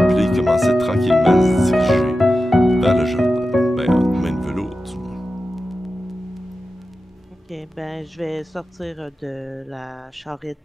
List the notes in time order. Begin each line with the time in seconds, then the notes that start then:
Already playing: B3 E4
0.00 B1 B2 D#5
0.31 B2
0.47 E5
0.62 B2 D#5
0.95 B2
1.10 E5
1.26 B1 B2 C#4 E4 F#5
1.58 B2
1.73 D#5
1.89 B2 C#5
2.20 B2 E5
2.52 B1 B2 F#5
2.86 B2 E5
3.19 B2 D#5
3.54 B2 C#5
3.87 B1 F#2 F#3 B3 D#4 F#4 B4